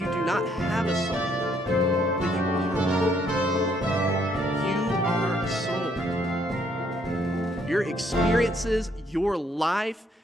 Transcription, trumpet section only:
0.06 0.43 C5 loud
0.59 0.84 F5 loud
0.85 1.11 E5 loud
1.13 1.63 D5 loud
1.65 2.20 C5 loud
2.19 2.32 A4 loud
2.34 2.74 G4 loud
2.74 2.87 A4 loud
2.87 3.25 A#4 loud
3.27 3.77 C5 loud
3.81 4.32 E5 loud
4.35 4.89 D5 loud
4.87 4.94 G5 loud
5.02 5.40 F5 loud
5.44 5.94 E5 loud
5.98 7.55 F5 loud
8.13 8.35 F5 loud

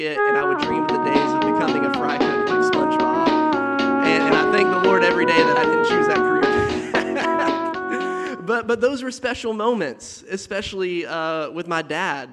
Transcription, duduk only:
0.15 0.37 G#4 medium
0.42 0.58 F#4 medium
0.56 0.68 D4 medium
0.66 1.65 D#4 medium
1.63 1.72 C4 medium
1.71 1.99 C#4 medium
1.97 2.24 B3 medium
2.23 2.48 G#4 medium
2.50 2.77 F#4 medium
2.75 3.17 D#4 medium
3.16 3.30 E4 medium
3.28 3.56 D#4 medium
3.55 4.35 C#4 medium
4.33 4.83 F#4 medium
4.84 5.16 A#4 loud
5.16 5.25 A#4 medium
5.24 5.65 B4 medium
5.63 5.89 A#4 loud
5.90 6.17 G#4 medium
6.15 6.41 F#4 medium
6.41 6.66 G#4 medium
7.21 7.70 E4 medium
7.74 8.75 F#4 loud

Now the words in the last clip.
it and I would dream of the days of becoming a fry cook like SpongeBob. And, and I thank the Lord every day that I didn't choose that career path. but, but those were special moments, especially uh, with my dad.